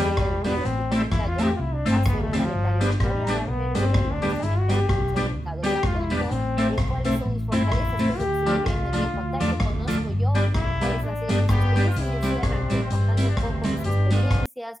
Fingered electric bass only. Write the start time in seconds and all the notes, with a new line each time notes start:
0.00 E2
0.18 E1
0.65 A1
1.12 E2
1.59 C2
1.87 G1
2.06 D2
2.54 G1
3.00 A1
3.48 B1
3.76 G1
3.95 D2
4.43 G1
4.89 B1
5.37 D2
5.84 E1
6.31 A1
6.78 B1
7.25 A1
7.53 G1
7.72 A1
8.19 D2
8.66 C2
9.14 D2
9.41 E2
9.61 D2
10.08 G1
10.55 B1
11.02 A1
11.30 G1
11.49 G1
11.96 C2
12.43 B1
12.71 A1
12.90 G1
13.37 D2
13.84 G1
14.31 B1